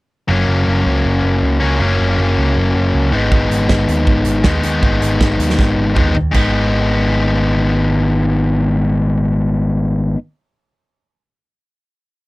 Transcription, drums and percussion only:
0, 0, Header, 1, 2, 480
1, 0, Start_track
1, 0, Key_signature, 5, "minor"
1, 0, Tempo, 378072
1, 367, Time_signature, 4, 2, 24, 8
1, 15583, End_track
2, 0, Start_track
2, 0, Title_t, "Drums"
2, 4212, Note_on_c, 9, 36, 92
2, 4339, Note_off_c, 9, 36, 0
2, 4462, Note_on_c, 9, 42, 66
2, 4589, Note_off_c, 9, 42, 0
2, 4689, Note_on_c, 9, 38, 92
2, 4691, Note_on_c, 9, 36, 95
2, 4815, Note_off_c, 9, 38, 0
2, 4818, Note_off_c, 9, 36, 0
2, 4933, Note_on_c, 9, 42, 66
2, 5060, Note_off_c, 9, 42, 0
2, 5168, Note_on_c, 9, 36, 95
2, 5295, Note_off_c, 9, 36, 0
2, 5393, Note_on_c, 9, 42, 73
2, 5520, Note_off_c, 9, 42, 0
2, 5638, Note_on_c, 9, 38, 94
2, 5645, Note_on_c, 9, 36, 89
2, 5765, Note_off_c, 9, 38, 0
2, 5771, Note_off_c, 9, 36, 0
2, 5884, Note_on_c, 9, 42, 81
2, 6011, Note_off_c, 9, 42, 0
2, 6129, Note_on_c, 9, 36, 98
2, 6256, Note_off_c, 9, 36, 0
2, 6374, Note_on_c, 9, 42, 70
2, 6501, Note_off_c, 9, 42, 0
2, 6611, Note_on_c, 9, 36, 94
2, 6615, Note_on_c, 9, 38, 90
2, 6738, Note_off_c, 9, 36, 0
2, 6742, Note_off_c, 9, 38, 0
2, 6854, Note_on_c, 9, 42, 71
2, 6981, Note_off_c, 9, 42, 0
2, 6982, Note_on_c, 9, 38, 70
2, 7093, Note_on_c, 9, 36, 96
2, 7100, Note_off_c, 9, 38, 0
2, 7100, Note_on_c, 9, 38, 49
2, 7220, Note_off_c, 9, 36, 0
2, 7227, Note_off_c, 9, 38, 0
2, 7568, Note_on_c, 9, 45, 68
2, 7573, Note_on_c, 9, 36, 94
2, 7695, Note_off_c, 9, 45, 0
2, 7700, Note_off_c, 9, 36, 0
2, 7805, Note_on_c, 9, 43, 69
2, 7932, Note_off_c, 9, 43, 0
2, 8053, Note_on_c, 9, 49, 72
2, 8056, Note_on_c, 9, 36, 87
2, 8180, Note_off_c, 9, 49, 0
2, 8183, Note_off_c, 9, 36, 0
2, 15583, End_track
0, 0, End_of_file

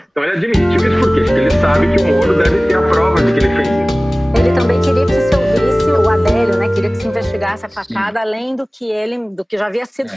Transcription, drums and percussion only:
0, 0, Header, 1, 2, 480
1, 0, Start_track
1, 0, Key_signature, -1, "major"
1, 0, Tempo, 478851
1, 540, Time_signature, 4, 2, 24, 8
1, 9132, End_track
2, 0, Start_track
2, 0, Title_t, "Drums"
2, 541, Note_on_c, 9, 36, 58
2, 542, Note_on_c, 9, 42, 44
2, 641, Note_off_c, 9, 36, 0
2, 642, Note_off_c, 9, 42, 0
2, 786, Note_on_c, 9, 37, 56
2, 786, Note_on_c, 9, 42, 27
2, 886, Note_off_c, 9, 37, 0
2, 886, Note_off_c, 9, 42, 0
2, 1026, Note_on_c, 9, 42, 41
2, 1126, Note_off_c, 9, 42, 0
2, 1262, Note_on_c, 9, 36, 22
2, 1270, Note_on_c, 9, 42, 25
2, 1363, Note_off_c, 9, 36, 0
2, 1370, Note_off_c, 9, 42, 0
2, 1502, Note_on_c, 9, 36, 58
2, 1506, Note_on_c, 9, 37, 55
2, 1506, Note_on_c, 9, 42, 42
2, 1602, Note_off_c, 9, 36, 0
2, 1606, Note_off_c, 9, 37, 0
2, 1606, Note_off_c, 9, 42, 0
2, 1745, Note_on_c, 9, 42, 26
2, 1845, Note_off_c, 9, 42, 0
2, 1985, Note_on_c, 9, 42, 46
2, 2085, Note_off_c, 9, 42, 0
2, 2220, Note_on_c, 9, 36, 21
2, 2222, Note_on_c, 9, 42, 24
2, 2320, Note_off_c, 9, 36, 0
2, 2322, Note_off_c, 9, 42, 0
2, 2457, Note_on_c, 9, 37, 60
2, 2457, Note_on_c, 9, 42, 44
2, 2458, Note_on_c, 9, 36, 61
2, 2557, Note_off_c, 9, 37, 0
2, 2557, Note_off_c, 9, 42, 0
2, 2558, Note_off_c, 9, 36, 0
2, 2703, Note_on_c, 9, 42, 26
2, 2804, Note_off_c, 9, 42, 0
2, 2938, Note_on_c, 9, 42, 41
2, 3038, Note_off_c, 9, 42, 0
2, 3174, Note_on_c, 9, 37, 56
2, 3174, Note_on_c, 9, 42, 25
2, 3175, Note_on_c, 9, 36, 23
2, 3275, Note_off_c, 9, 36, 0
2, 3275, Note_off_c, 9, 37, 0
2, 3275, Note_off_c, 9, 42, 0
2, 3410, Note_on_c, 9, 42, 40
2, 3413, Note_on_c, 9, 36, 56
2, 3510, Note_off_c, 9, 42, 0
2, 3513, Note_off_c, 9, 36, 0
2, 3653, Note_on_c, 9, 42, 26
2, 3753, Note_off_c, 9, 42, 0
2, 3895, Note_on_c, 9, 37, 61
2, 3895, Note_on_c, 9, 42, 44
2, 3995, Note_off_c, 9, 37, 0
2, 3995, Note_off_c, 9, 42, 0
2, 4131, Note_on_c, 9, 42, 23
2, 4132, Note_on_c, 9, 36, 22
2, 4231, Note_off_c, 9, 42, 0
2, 4232, Note_off_c, 9, 36, 0
2, 4370, Note_on_c, 9, 42, 42
2, 4371, Note_on_c, 9, 36, 62
2, 4470, Note_off_c, 9, 42, 0
2, 4471, Note_off_c, 9, 36, 0
2, 4610, Note_on_c, 9, 37, 57
2, 4610, Note_on_c, 9, 42, 27
2, 4710, Note_off_c, 9, 37, 0
2, 4710, Note_off_c, 9, 42, 0
2, 4846, Note_on_c, 9, 42, 42
2, 4946, Note_off_c, 9, 42, 0
2, 5089, Note_on_c, 9, 36, 24
2, 5089, Note_on_c, 9, 42, 28
2, 5189, Note_off_c, 9, 36, 0
2, 5189, Note_off_c, 9, 42, 0
2, 5331, Note_on_c, 9, 36, 59
2, 5331, Note_on_c, 9, 37, 54
2, 5331, Note_on_c, 9, 42, 42
2, 5431, Note_off_c, 9, 36, 0
2, 5432, Note_off_c, 9, 37, 0
2, 5432, Note_off_c, 9, 42, 0
2, 5571, Note_on_c, 9, 42, 28
2, 5672, Note_off_c, 9, 42, 0
2, 5811, Note_on_c, 9, 42, 43
2, 5912, Note_off_c, 9, 42, 0
2, 6052, Note_on_c, 9, 36, 23
2, 6056, Note_on_c, 9, 42, 25
2, 6153, Note_off_c, 9, 36, 0
2, 6156, Note_off_c, 9, 42, 0
2, 6290, Note_on_c, 9, 37, 60
2, 6290, Note_on_c, 9, 42, 46
2, 6291, Note_on_c, 9, 36, 61
2, 6390, Note_off_c, 9, 37, 0
2, 6390, Note_off_c, 9, 42, 0
2, 6391, Note_off_c, 9, 36, 0
2, 6539, Note_on_c, 9, 42, 28
2, 6639, Note_off_c, 9, 42, 0
2, 6774, Note_on_c, 9, 42, 39
2, 6874, Note_off_c, 9, 42, 0
2, 7014, Note_on_c, 9, 36, 23
2, 7017, Note_on_c, 9, 37, 58
2, 7017, Note_on_c, 9, 42, 26
2, 7114, Note_off_c, 9, 36, 0
2, 7117, Note_off_c, 9, 37, 0
2, 7117, Note_off_c, 9, 42, 0
2, 7255, Note_on_c, 9, 36, 57
2, 7259, Note_on_c, 9, 42, 40
2, 7356, Note_off_c, 9, 36, 0
2, 7359, Note_off_c, 9, 42, 0
2, 7500, Note_on_c, 9, 42, 26
2, 7600, Note_off_c, 9, 42, 0
2, 7735, Note_on_c, 9, 37, 58
2, 7735, Note_on_c, 9, 42, 39
2, 7835, Note_off_c, 9, 37, 0
2, 7835, Note_off_c, 9, 42, 0
2, 7974, Note_on_c, 9, 36, 22
2, 7975, Note_on_c, 9, 42, 25
2, 8074, Note_off_c, 9, 36, 0
2, 8075, Note_off_c, 9, 42, 0
2, 9132, End_track
0, 0, End_of_file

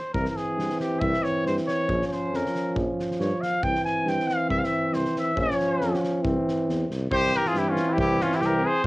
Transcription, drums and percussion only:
0, 0, Header, 1, 2, 480
1, 0, Start_track
1, 0, Tempo, 435098
1, 161, Time_signature, 2, 2, 24, 8
1, 9774, End_track
2, 0, Start_track
2, 0, Title_t, "Drums"
2, 160, Note_on_c, 9, 36, 84
2, 271, Note_off_c, 9, 36, 0
2, 280, Note_on_c, 9, 38, 26
2, 391, Note_off_c, 9, 38, 0
2, 407, Note_on_c, 9, 38, 26
2, 518, Note_off_c, 9, 38, 0
2, 653, Note_on_c, 9, 38, 32
2, 763, Note_off_c, 9, 38, 0
2, 771, Note_on_c, 9, 38, 24
2, 881, Note_off_c, 9, 38, 0
2, 881, Note_on_c, 9, 38, 30
2, 992, Note_off_c, 9, 38, 0
2, 1118, Note_on_c, 9, 36, 105
2, 1229, Note_off_c, 9, 36, 0
2, 1252, Note_on_c, 9, 38, 31
2, 1362, Note_off_c, 9, 38, 0
2, 1367, Note_on_c, 9, 38, 27
2, 1478, Note_off_c, 9, 38, 0
2, 1614, Note_on_c, 9, 38, 31
2, 1724, Note_off_c, 9, 38, 0
2, 1735, Note_on_c, 9, 38, 24
2, 1845, Note_off_c, 9, 38, 0
2, 1854, Note_on_c, 9, 38, 30
2, 1965, Note_off_c, 9, 38, 0
2, 2085, Note_on_c, 9, 36, 88
2, 2195, Note_off_c, 9, 36, 0
2, 2225, Note_on_c, 9, 38, 29
2, 2335, Note_off_c, 9, 38, 0
2, 2336, Note_on_c, 9, 38, 27
2, 2446, Note_off_c, 9, 38, 0
2, 2578, Note_on_c, 9, 38, 32
2, 2688, Note_off_c, 9, 38, 0
2, 2710, Note_on_c, 9, 38, 24
2, 2812, Note_off_c, 9, 38, 0
2, 2812, Note_on_c, 9, 38, 30
2, 2922, Note_off_c, 9, 38, 0
2, 3047, Note_on_c, 9, 36, 102
2, 3158, Note_off_c, 9, 36, 0
2, 3304, Note_on_c, 9, 38, 27
2, 3415, Note_off_c, 9, 38, 0
2, 3433, Note_on_c, 9, 38, 26
2, 3534, Note_off_c, 9, 38, 0
2, 3534, Note_on_c, 9, 38, 34
2, 3644, Note_off_c, 9, 38, 0
2, 3778, Note_on_c, 9, 38, 27
2, 3889, Note_off_c, 9, 38, 0
2, 4005, Note_on_c, 9, 36, 90
2, 4115, Note_off_c, 9, 36, 0
2, 4139, Note_on_c, 9, 38, 23
2, 4250, Note_off_c, 9, 38, 0
2, 4256, Note_on_c, 9, 38, 24
2, 4366, Note_off_c, 9, 38, 0
2, 4495, Note_on_c, 9, 38, 26
2, 4605, Note_off_c, 9, 38, 0
2, 4631, Note_on_c, 9, 38, 19
2, 4733, Note_off_c, 9, 38, 0
2, 4733, Note_on_c, 9, 38, 22
2, 4844, Note_off_c, 9, 38, 0
2, 4969, Note_on_c, 9, 36, 77
2, 5079, Note_off_c, 9, 36, 0
2, 5116, Note_on_c, 9, 38, 28
2, 5226, Note_off_c, 9, 38, 0
2, 5443, Note_on_c, 9, 38, 26
2, 5554, Note_off_c, 9, 38, 0
2, 5572, Note_on_c, 9, 38, 21
2, 5683, Note_off_c, 9, 38, 0
2, 5694, Note_on_c, 9, 38, 30
2, 5804, Note_off_c, 9, 38, 0
2, 5926, Note_on_c, 9, 36, 86
2, 6036, Note_off_c, 9, 36, 0
2, 6074, Note_on_c, 9, 38, 30
2, 6177, Note_off_c, 9, 38, 0
2, 6177, Note_on_c, 9, 38, 27
2, 6287, Note_off_c, 9, 38, 0
2, 6410, Note_on_c, 9, 38, 31
2, 6520, Note_off_c, 9, 38, 0
2, 6554, Note_on_c, 9, 38, 25
2, 6661, Note_off_c, 9, 38, 0
2, 6661, Note_on_c, 9, 38, 23
2, 6772, Note_off_c, 9, 38, 0
2, 6891, Note_on_c, 9, 36, 94
2, 7002, Note_off_c, 9, 36, 0
2, 7153, Note_on_c, 9, 38, 26
2, 7263, Note_off_c, 9, 38, 0
2, 7386, Note_on_c, 9, 38, 27
2, 7497, Note_off_c, 9, 38, 0
2, 7623, Note_on_c, 9, 38, 27
2, 7734, Note_off_c, 9, 38, 0
2, 7849, Note_on_c, 9, 36, 86
2, 7960, Note_off_c, 9, 36, 0
2, 8089, Note_on_c, 9, 38, 31
2, 8200, Note_off_c, 9, 38, 0
2, 8219, Note_on_c, 9, 38, 24
2, 8326, Note_off_c, 9, 38, 0
2, 8326, Note_on_c, 9, 38, 28
2, 8436, Note_off_c, 9, 38, 0
2, 8563, Note_on_c, 9, 38, 27
2, 8674, Note_off_c, 9, 38, 0
2, 8806, Note_on_c, 9, 36, 103
2, 8916, Note_off_c, 9, 36, 0
2, 9050, Note_on_c, 9, 38, 31
2, 9160, Note_off_c, 9, 38, 0
2, 9178, Note_on_c, 9, 38, 25
2, 9284, Note_off_c, 9, 38, 0
2, 9284, Note_on_c, 9, 38, 30
2, 9394, Note_off_c, 9, 38, 0
2, 9774, End_track
0, 0, End_of_file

